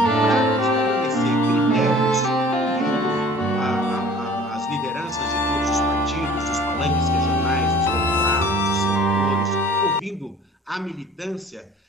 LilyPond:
<<
  \new Staff \with { instrumentName = "Violin" } { \time 3/4 \key g \minor \tempo 4 = 109 f''16 a''16 c'''16 f'''16 c'''16 a''16 f''16 a''16 f''16 bes''16 d'''16 f'''16 | ees''16 a''16 c'''16 ees'''16 c'''16 a''16 ees''16 a''16 d''16 fis''16 a''16 c'''16 | d''16 g''16 bes''16 d'''16 bes''16 g''16 d''16 g''16 bes''4 | \key d \minor a''4 g''4 f''32 g''32 f''8. |
g''2 e'''4 | d'''4 c'''4 bes''4 | }
  \new Staff \with { instrumentName = "Violin" } { \time 3/4 \key g \minor a'4 g'4 d'4 | a'4 g'8 f'8 fis'4 | fis'4 g'4. r8 | \key d \minor f'2 f'4 |
g'2 a'4 | bes'2 bes'4 | }
  \new Staff \with { instrumentName = "Viola" } { \time 3/4 \key g \minor d'8 c'4. bes4 | a4 c'4 a4 | bes2~ bes8 r8 | \key d \minor d'2 d'4 |
cis'2 f'4 | g'2 g'4 | }
  \new Staff \with { instrumentName = "Cello" } { \clef bass \time 3/4 \key g \minor a,4 r4 bes,4 | c4 r4 d4 | g,4 r2 | \key d \minor d,2. |
e,2 d,4 | g,2. | }
>>